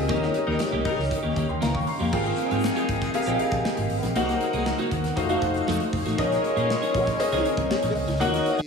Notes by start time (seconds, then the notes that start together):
Already playing: C4 F4 G4 G#4 A#4 D#5
0.08 D#2 A#3 C#4 D#4 G4 A#4 D#5, kick, closed hi-hat
0.23 snare
0.34 muted clean electric guitar stroke, closed hi-hat
0.47 D#2 G3 A#3 C#4 D#4 A#4
0.59 muted clean electric guitar stroke, snare, closed hi-hat
0.72 C2 A#3 C#4 G4
0.84 G3 D#4 A#4, muted clean electric guitar stroke, kick, closed hi-hat
0.97 C#2, muted clean electric guitar stroke, snare
1.11 muted clean electric guitar stroke, kick, closed hi-hat
1.23 D#2 A#3 C#4 G4
1.35 D#2 A#3 C#4 G4, kick, closed hi-hat
1.49 D#2 G5 C6, muted clean electric guitar stroke
1.61 C#2 A#3 C#4 A#4 F5 A#5, snare, closed hi-hat
1.74 D#2 G5 C#6, muted clean electric guitar stroke, kick
1.87 G5 C6, muted clean electric guitar stroke, open hi-hat
1.99 F2 A#3 C#4 G4 F5 A#5
2.12 G#1 F3 C4 D#4 F4 G4 G#4 A#4 F5 G5, kick, crash
2.26 closed hi-hat
2.38 muted clean electric guitar stroke, closed hi-hat
2.51 G#2 C4 F4 G4, closed hi-hat
2.64 snare
2.76 C4 F4 G4, closed hi-hat
2.89 G#1, muted clean electric guitar stroke, kick, closed hi-hat
3.01 muted clean electric guitar stroke, kick, snare, closed hi-hat
3.14 C4 G4 G#4 A#4 F5, muted clean electric guitar stroke, closed hi-hat
3.26 A#1 C4 F4 G4 G#4 A#4 D#5 G5, closed hi-hat
3.34 F5
3.39 muted clean electric guitar stroke, closed hi-hat
3.51 A#1, muted clean electric guitar stroke, kick, closed hi-hat
3.65 muted clean electric guitar stroke, snare
3.77 G#1, muted clean electric guitar stroke, closed hi-hat
3.90 G#1, open hi-hat
4.03 A#1, muted clean electric guitar stroke, snare, closed hi-hat
4.15 C2 F#3 A#3 D#4 F#4 A#4 C5 F#5, closed hi-hat
4.29 snare, closed hi-hat
4.41 muted clean electric guitar stroke, closed hi-hat
4.53 C2 A#3 D#4 G#4, closed hi-hat
4.66 muted clean electric guitar stroke, snare
4.78 A#3 D#4 F#4, closed hi-hat
4.91 D#2, muted clean electric guitar stroke, kick, closed hi-hat
5.04 muted clean electric guitar stroke, snare, closed hi-hat
5.16 F1 A3 D#4 F#4 A4 C5 F5, muted clean electric guitar stroke, kick, closed hi-hat
5.29 A3 D#4 F#4 A4 C5 F5, closed hi-hat
5.42 F1, muted clean electric guitar stroke, kick, closed hi-hat
5.54 muted clean electric guitar stroke, closed hi-hat
5.67 F2 A3 D#4 A4, snare
5.80 muted clean electric guitar stroke, closed hi-hat
5.93 F1, muted clean electric guitar stroke, kick, open hi-hat
6.06 A1 A3 D#4 F#4, snare, closed hi-hat
6.18 A#1 G#3 C#4 D#4 F4 G#4 A#4 C#5 D#5, kick, closed hi-hat
6.32 snare, closed hi-hat
6.44 muted clean electric guitar stroke, closed hi-hat
6.56 A#2 C#4 D#4 G#4, closed hi-hat
6.70 muted clean electric guitar stroke, snare
6.82 C#4 D#4 G#4, closed hi-hat
6.95 A#1, muted clean electric guitar stroke, kick, closed hi-hat
7.07 muted clean electric guitar stroke, kick, snare, closed hi-hat
7.18 C#4 G#4 A#4 C5 D#5, muted clean electric guitar stroke, closed hi-hat
7.32 C2 C4 C#4 D#4 G#4 A#4 C#5 D#5, closed hi-hat
7.38 C#4
7.45 muted clean electric guitar stroke, closed hi-hat
7.57 C2, muted clean electric guitar stroke, kick, closed hi-hat
7.70 muted clean electric guitar stroke, snare
7.82 A#1, muted clean electric guitar stroke, closed hi-hat
7.95 C2, open hi-hat
8.08 C#2, muted clean electric guitar stroke, snare, closed hi-hat
8.20 D#2 A#3 C#4 D#4 F#4 A#4 C#5 D#5 F#5, closed hi-hat
8.34 snare, closed hi-hat
8.46 muted clean electric guitar stroke, closed hi-hat
8.59 D#2 G#4, closed hi-hat